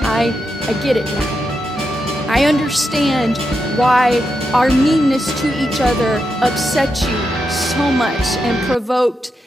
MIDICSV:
0, 0, Header, 1, 6, 480
1, 0, Start_track
1, 0, Tempo, 584226
1, 21, Time_signature, 4, 2, 24, 8
1, 7187, End_track
2, 0, Start_track
2, 0, Title_t, "Lead electric guitar"
2, 0, Program_c, 0, 29
2, 20, Note_on_c, 0, 78, 82
2, 990, Note_on_c, 0, 74, 76
2, 1009, Note_off_c, 0, 78, 0
2, 1209, Note_off_c, 0, 74, 0
2, 1230, Note_on_c, 0, 76, 70
2, 1450, Note_off_c, 0, 76, 0
2, 1454, Note_on_c, 0, 74, 73
2, 1791, Note_off_c, 0, 74, 0
2, 1953, Note_on_c, 0, 73, 75
2, 2181, Note_off_c, 0, 73, 0
2, 2184, Note_on_c, 0, 76, 74
2, 2406, Note_off_c, 0, 76, 0
2, 2416, Note_on_c, 0, 76, 74
2, 2655, Note_off_c, 0, 76, 0
2, 2665, Note_on_c, 0, 76, 74
2, 2892, Note_on_c, 0, 78, 85
2, 2909, Note_off_c, 0, 76, 0
2, 3133, Note_on_c, 0, 76, 73
2, 3143, Note_off_c, 0, 78, 0
2, 3363, Note_on_c, 0, 78, 80
2, 3384, Note_off_c, 0, 76, 0
2, 3850, Note_on_c, 0, 76, 80
2, 3866, Note_off_c, 0, 78, 0
2, 4809, Note_off_c, 0, 76, 0
2, 4813, Note_on_c, 0, 74, 74
2, 5044, Note_off_c, 0, 74, 0
2, 5047, Note_on_c, 0, 76, 74
2, 5300, Note_off_c, 0, 76, 0
2, 5310, Note_on_c, 0, 78, 68
2, 5640, Note_off_c, 0, 78, 0
2, 5797, Note_on_c, 0, 76, 69
2, 6035, Note_off_c, 0, 76, 0
2, 6044, Note_on_c, 0, 79, 74
2, 6266, Note_off_c, 0, 79, 0
2, 6275, Note_on_c, 0, 79, 81
2, 6329, Note_off_c, 0, 79, 0
2, 6333, Note_on_c, 0, 79, 56
2, 6393, Note_off_c, 0, 79, 0
2, 6397, Note_on_c, 0, 79, 65
2, 6453, Note_off_c, 0, 79, 0
2, 6457, Note_on_c, 0, 79, 60
2, 6510, Note_off_c, 0, 79, 0
2, 6513, Note_on_c, 0, 79, 74
2, 6570, Note_off_c, 0, 79, 0
2, 6574, Note_on_c, 0, 79, 59
2, 6632, Note_off_c, 0, 79, 0
2, 6635, Note_on_c, 0, 79, 65
2, 6693, Note_off_c, 0, 79, 0
2, 6696, Note_on_c, 0, 79, 51
2, 6749, Note_off_c, 0, 79, 0
2, 6752, Note_on_c, 0, 81, 97
2, 6977, Note_off_c, 0, 81, 0
2, 6980, Note_on_c, 0, 79, 73
2, 7187, Note_off_c, 0, 79, 0
2, 7187, End_track
3, 0, Start_track
3, 0, Title_t, "Clean electric guitar"
3, 0, Program_c, 1, 27
3, 21, Note_on_c, 1, 50, 58
3, 263, Note_on_c, 1, 55, 54
3, 494, Note_off_c, 1, 50, 0
3, 503, Note_on_c, 1, 50, 56
3, 744, Note_off_c, 1, 55, 0
3, 754, Note_on_c, 1, 55, 57
3, 986, Note_on_c, 1, 59, 54
3, 1221, Note_on_c, 1, 66, 57
3, 1454, Note_off_c, 1, 59, 0
3, 1463, Note_on_c, 1, 59, 55
3, 1687, Note_off_c, 1, 55, 0
3, 1697, Note_on_c, 1, 55, 50
3, 1702, Note_off_c, 1, 50, 0
3, 1938, Note_off_c, 1, 55, 0
3, 1942, Note_off_c, 1, 59, 0
3, 1944, Note_on_c, 1, 50, 63
3, 2186, Note_on_c, 1, 57, 54
3, 2428, Note_on_c, 1, 52, 56
3, 2453, Note_off_c, 1, 66, 0
3, 2659, Note_off_c, 1, 57, 0
3, 2669, Note_on_c, 1, 57, 58
3, 2903, Note_on_c, 1, 61, 63
3, 3140, Note_on_c, 1, 66, 58
3, 3142, Note_off_c, 1, 50, 0
3, 3367, Note_off_c, 1, 61, 0
3, 3377, Note_on_c, 1, 61, 56
3, 3606, Note_off_c, 1, 57, 0
3, 3616, Note_on_c, 1, 57, 55
3, 3624, Note_off_c, 1, 52, 0
3, 3855, Note_on_c, 1, 50, 62
3, 3858, Note_off_c, 1, 57, 0
3, 3858, Note_off_c, 1, 61, 0
3, 4097, Note_on_c, 1, 57, 54
3, 4318, Note_off_c, 1, 50, 0
3, 4328, Note_on_c, 1, 50, 61
3, 4559, Note_off_c, 1, 57, 0
3, 4569, Note_on_c, 1, 57, 61
3, 4805, Note_on_c, 1, 59, 64
3, 5046, Note_off_c, 1, 66, 0
3, 5049, Note_on_c, 1, 66, 64
3, 5279, Note_off_c, 1, 59, 0
3, 5289, Note_on_c, 1, 59, 62
3, 5517, Note_off_c, 1, 57, 0
3, 5527, Note_on_c, 1, 57, 59
3, 5533, Note_off_c, 1, 50, 0
3, 5768, Note_on_c, 1, 40, 64
3, 5773, Note_off_c, 1, 57, 0
3, 5774, Note_off_c, 1, 59, 0
3, 5774, Note_off_c, 1, 66, 0
3, 6003, Note_on_c, 1, 66, 65
3, 6252, Note_on_c, 1, 55, 59
3, 6495, Note_on_c, 1, 59, 62
3, 6726, Note_off_c, 1, 66, 0
3, 6736, Note_on_c, 1, 66, 66
3, 6968, Note_off_c, 1, 55, 0
3, 6973, Note_off_c, 1, 40, 0
3, 6978, Note_on_c, 1, 55, 62
3, 7187, Note_off_c, 1, 55, 0
3, 7187, Note_off_c, 1, 59, 0
3, 7187, Note_off_c, 1, 66, 0
3, 7187, End_track
4, 0, Start_track
4, 0, Title_t, "Overdriven electric guitar"
4, 0, Program_c, 2, 29
4, 5766, Note_on_c, 2, 52, 69
4, 5771, Note_on_c, 2, 55, 74
4, 5824, Note_off_c, 2, 52, 0
4, 5827, Note_off_c, 2, 55, 0
4, 5827, Note_on_c, 2, 52, 45
4, 5830, Note_on_c, 2, 55, 49
4, 5884, Note_off_c, 2, 52, 0
4, 5887, Note_on_c, 2, 52, 53
4, 5894, Note_off_c, 2, 55, 0
4, 5904, Note_on_c, 2, 55, 63
4, 5951, Note_off_c, 2, 52, 0
4, 5960, Note_off_c, 2, 55, 0
4, 5963, Note_on_c, 2, 52, 50
4, 5963, Note_on_c, 2, 55, 52
4, 6022, Note_off_c, 2, 55, 0
4, 6023, Note_off_c, 2, 52, 0
4, 6025, Note_on_c, 2, 55, 58
4, 6026, Note_on_c, 2, 52, 52
4, 6086, Note_off_c, 2, 52, 0
4, 6089, Note_off_c, 2, 55, 0
4, 6089, Note_on_c, 2, 52, 51
4, 6097, Note_on_c, 2, 55, 50
4, 6137, Note_off_c, 2, 52, 0
4, 6140, Note_on_c, 2, 52, 59
4, 6150, Note_off_c, 2, 55, 0
4, 6154, Note_on_c, 2, 55, 64
4, 6204, Note_off_c, 2, 52, 0
4, 6211, Note_on_c, 2, 52, 52
4, 6214, Note_off_c, 2, 55, 0
4, 6217, Note_on_c, 2, 55, 55
4, 6275, Note_off_c, 2, 52, 0
4, 6278, Note_off_c, 2, 55, 0
4, 6281, Note_on_c, 2, 55, 65
4, 6291, Note_on_c, 2, 52, 61
4, 6339, Note_off_c, 2, 52, 0
4, 6342, Note_on_c, 2, 52, 53
4, 6345, Note_off_c, 2, 55, 0
4, 6352, Note_on_c, 2, 55, 57
4, 6402, Note_off_c, 2, 55, 0
4, 6405, Note_off_c, 2, 52, 0
4, 6405, Note_on_c, 2, 55, 69
4, 6408, Note_on_c, 2, 52, 60
4, 6467, Note_off_c, 2, 52, 0
4, 6469, Note_off_c, 2, 55, 0
4, 6470, Note_on_c, 2, 52, 48
4, 6473, Note_on_c, 2, 55, 61
4, 6534, Note_off_c, 2, 52, 0
4, 6535, Note_off_c, 2, 55, 0
4, 6537, Note_on_c, 2, 52, 60
4, 6538, Note_on_c, 2, 55, 62
4, 6592, Note_off_c, 2, 55, 0
4, 6595, Note_on_c, 2, 55, 54
4, 6602, Note_off_c, 2, 52, 0
4, 6605, Note_on_c, 2, 52, 55
4, 6659, Note_off_c, 2, 55, 0
4, 6664, Note_on_c, 2, 55, 63
4, 6666, Note_off_c, 2, 52, 0
4, 6670, Note_on_c, 2, 52, 61
4, 6721, Note_off_c, 2, 52, 0
4, 6725, Note_on_c, 2, 52, 50
4, 6728, Note_off_c, 2, 55, 0
4, 6737, Note_on_c, 2, 55, 55
4, 6785, Note_off_c, 2, 52, 0
4, 6788, Note_on_c, 2, 52, 64
4, 6795, Note_off_c, 2, 55, 0
4, 6798, Note_on_c, 2, 55, 66
4, 6853, Note_off_c, 2, 52, 0
4, 6855, Note_off_c, 2, 55, 0
4, 6858, Note_on_c, 2, 55, 54
4, 6859, Note_on_c, 2, 52, 49
4, 6911, Note_off_c, 2, 55, 0
4, 6915, Note_on_c, 2, 55, 65
4, 6919, Note_off_c, 2, 52, 0
4, 6922, Note_on_c, 2, 52, 59
4, 6975, Note_off_c, 2, 52, 0
4, 6979, Note_off_c, 2, 55, 0
4, 6979, Note_on_c, 2, 52, 51
4, 6985, Note_on_c, 2, 55, 56
4, 7040, Note_off_c, 2, 52, 0
4, 7043, Note_on_c, 2, 52, 62
4, 7049, Note_off_c, 2, 55, 0
4, 7054, Note_on_c, 2, 55, 68
4, 7107, Note_off_c, 2, 52, 0
4, 7109, Note_off_c, 2, 55, 0
4, 7112, Note_on_c, 2, 55, 58
4, 7117, Note_on_c, 2, 52, 49
4, 7170, Note_off_c, 2, 52, 0
4, 7176, Note_off_c, 2, 55, 0
4, 7187, End_track
5, 0, Start_track
5, 0, Title_t, "Picked electric bass"
5, 0, Program_c, 3, 34
5, 15, Note_on_c, 3, 38, 73
5, 210, Note_off_c, 3, 38, 0
5, 498, Note_on_c, 3, 38, 70
5, 1268, Note_off_c, 3, 38, 0
5, 1458, Note_on_c, 3, 38, 62
5, 1843, Note_off_c, 3, 38, 0
5, 1934, Note_on_c, 3, 38, 69
5, 2129, Note_off_c, 3, 38, 0
5, 2414, Note_on_c, 3, 38, 84
5, 3185, Note_off_c, 3, 38, 0
5, 3378, Note_on_c, 3, 38, 68
5, 3763, Note_off_c, 3, 38, 0
5, 3856, Note_on_c, 3, 38, 75
5, 4050, Note_off_c, 3, 38, 0
5, 4331, Note_on_c, 3, 38, 81
5, 5103, Note_off_c, 3, 38, 0
5, 5292, Note_on_c, 3, 38, 69
5, 5679, Note_off_c, 3, 38, 0
5, 5765, Note_on_c, 3, 40, 90
5, 6539, Note_off_c, 3, 40, 0
5, 6982, Note_on_c, 3, 35, 80
5, 7172, Note_off_c, 3, 35, 0
5, 7187, End_track
6, 0, Start_track
6, 0, Title_t, "Drums"
6, 17, Note_on_c, 9, 36, 88
6, 18, Note_on_c, 9, 38, 82
6, 99, Note_off_c, 9, 36, 0
6, 100, Note_off_c, 9, 38, 0
6, 379, Note_on_c, 9, 38, 25
6, 461, Note_off_c, 9, 38, 0
6, 495, Note_on_c, 9, 38, 66
6, 577, Note_off_c, 9, 38, 0
6, 860, Note_on_c, 9, 38, 62
6, 942, Note_off_c, 9, 38, 0
6, 977, Note_on_c, 9, 36, 88
6, 980, Note_on_c, 9, 38, 88
6, 1059, Note_off_c, 9, 36, 0
6, 1062, Note_off_c, 9, 38, 0
6, 1218, Note_on_c, 9, 38, 25
6, 1300, Note_off_c, 9, 38, 0
6, 1337, Note_on_c, 9, 38, 28
6, 1420, Note_off_c, 9, 38, 0
6, 1457, Note_on_c, 9, 38, 64
6, 1539, Note_off_c, 9, 38, 0
6, 1578, Note_on_c, 9, 38, 28
6, 1660, Note_off_c, 9, 38, 0
6, 1689, Note_on_c, 9, 38, 63
6, 1771, Note_off_c, 9, 38, 0
6, 1928, Note_on_c, 9, 38, 88
6, 1932, Note_on_c, 9, 36, 85
6, 2010, Note_off_c, 9, 38, 0
6, 2015, Note_off_c, 9, 36, 0
6, 2293, Note_on_c, 9, 38, 26
6, 2375, Note_off_c, 9, 38, 0
6, 2409, Note_on_c, 9, 38, 67
6, 2491, Note_off_c, 9, 38, 0
6, 2774, Note_on_c, 9, 38, 69
6, 2856, Note_off_c, 9, 38, 0
6, 2889, Note_on_c, 9, 38, 96
6, 2893, Note_on_c, 9, 36, 87
6, 2971, Note_off_c, 9, 38, 0
6, 2975, Note_off_c, 9, 36, 0
6, 3132, Note_on_c, 9, 38, 29
6, 3215, Note_off_c, 9, 38, 0
6, 3254, Note_on_c, 9, 38, 27
6, 3337, Note_off_c, 9, 38, 0
6, 3367, Note_on_c, 9, 38, 65
6, 3450, Note_off_c, 9, 38, 0
6, 3489, Note_on_c, 9, 38, 30
6, 3571, Note_off_c, 9, 38, 0
6, 3609, Note_on_c, 9, 38, 64
6, 3691, Note_off_c, 9, 38, 0
6, 3848, Note_on_c, 9, 38, 90
6, 3852, Note_on_c, 9, 36, 91
6, 3930, Note_off_c, 9, 38, 0
6, 3934, Note_off_c, 9, 36, 0
6, 4207, Note_on_c, 9, 38, 28
6, 4290, Note_off_c, 9, 38, 0
6, 4327, Note_on_c, 9, 38, 72
6, 4409, Note_off_c, 9, 38, 0
6, 4686, Note_on_c, 9, 38, 70
6, 4768, Note_off_c, 9, 38, 0
6, 4804, Note_on_c, 9, 38, 95
6, 4808, Note_on_c, 9, 36, 98
6, 4886, Note_off_c, 9, 38, 0
6, 4890, Note_off_c, 9, 36, 0
6, 5048, Note_on_c, 9, 38, 30
6, 5130, Note_off_c, 9, 38, 0
6, 5166, Note_on_c, 9, 38, 29
6, 5248, Note_off_c, 9, 38, 0
6, 5287, Note_on_c, 9, 38, 66
6, 5370, Note_off_c, 9, 38, 0
6, 5403, Note_on_c, 9, 38, 28
6, 5485, Note_off_c, 9, 38, 0
6, 5527, Note_on_c, 9, 38, 44
6, 5609, Note_off_c, 9, 38, 0
6, 5644, Note_on_c, 9, 43, 66
6, 5726, Note_off_c, 9, 43, 0
6, 5761, Note_on_c, 9, 38, 47
6, 5761, Note_on_c, 9, 49, 102
6, 5765, Note_on_c, 9, 36, 94
6, 5843, Note_off_c, 9, 38, 0
6, 5843, Note_off_c, 9, 49, 0
6, 5847, Note_off_c, 9, 36, 0
6, 6245, Note_on_c, 9, 38, 48
6, 6327, Note_off_c, 9, 38, 0
6, 6729, Note_on_c, 9, 38, 54
6, 6730, Note_on_c, 9, 36, 102
6, 6811, Note_off_c, 9, 38, 0
6, 6812, Note_off_c, 9, 36, 0
6, 7187, End_track
0, 0, End_of_file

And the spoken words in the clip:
I, I get it now. I understand why our meanness to each other upset you so much and provoked